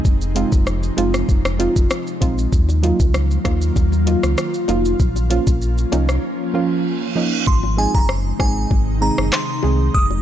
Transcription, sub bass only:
0.05 0.45 F1 loud
0.52 0.91 F1 medium
0.98 1.24 F#1 medium
1.29 1.69 F1 loud
1.76 1.88 F1 medium
2.22 2.48 A#1 medium
2.53 2.92 D#2 loud
3.00 3.38 C#2 medium
3.45 3.71 D#2 medium
3.76 4.16 D#2 loud
4.23 4.35 C#2 loud
4.68 4.95 F1 medium
5.00 5.40 A#1 loud
5.47 5.85 A#1 medium
5.93 6.19 C2 medium
7.47 7.87 G#1 loud
7.95 8.33 F#1 medium
8.40 8.66 G#1 medium
8.71 9.11 G#1 loud
9.18 9.30 F#1 loud
9.64 9.90 C2 medium
9.95 10.21 F1 loud

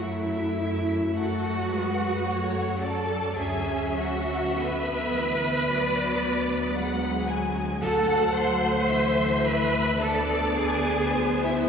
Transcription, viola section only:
0.00 1.12 F#3 medium
0.00 1.12 A3 medium
1.16 2.25 F#3 medium
1.16 1.72 A3 medium
1.71 2.26 G#3 medium
2.26 3.36 F#3 medium
2.26 2.82 A3 medium
2.81 4.57 C#4 medium
3.38 4.58 F#3 medium
4.60 5.17 D3 medium
4.60 5.69 B3 medium
5.17 5.70 E3 medium
5.70 6.72 F#3 medium
5.70 6.72 B3 medium
6.74 7.81 F#3 medium
6.74 7.82 G#3 medium
7.81 8.88 F#3 medium
7.81 9.96 A3 medium
8.91 10.00 E3 medium
10.01 11.15 D3 medium
10.01 11.68 B3 medium
11.16 11.68 F#3 medium

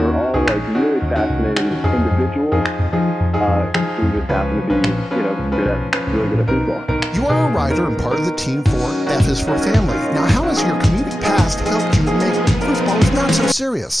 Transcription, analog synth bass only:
0.00 0.18 D#2 loud
0.34 0.42 C#2 medium
0.47 0.64 A#1 loud
1.02 1.19 D#2 loud
1.29 1.46 C#2 medium
1.70 1.79 D#2 medium
1.84 1.92 F2 loud
1.97 2.06 E2 medium
2.11 2.28 F2 loud
2.52 2.60 F2 loud
2.79 2.88 F2 loud
2.93 3.10 F3 medium
3.20 3.37 F2 loud
3.47 3.64 F2 medium
3.75 3.83 F3 loud
4.02 4.10 F2 loud
4.16 4.24 C2 medium
4.29 4.55 C#2 loud
4.70 4.79 B1 medium
4.84 5.01 A#1 medium
5.38 5.55 C#2 medium
5.66 5.82 B1 medium
6.07 6.15 C#2 loud
6.20 6.29 A1 medium
6.34 6.42 A#1 medium
6.47 6.64 B1 loud
6.88 6.97 B1 medium
7.16 7.24 B1 medium
7.29 7.46 B2 medium
7.56 7.73 D#2 loud
7.84 7.89 B1 soft
7.97 8.06 B1 medium

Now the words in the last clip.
were all like really fascinating individuals uh, who just happen to be you know good at really good at foosball. You are a writer and part of the team for F is for Family. Now, how has your comedic past helped you make foosballers not so serious.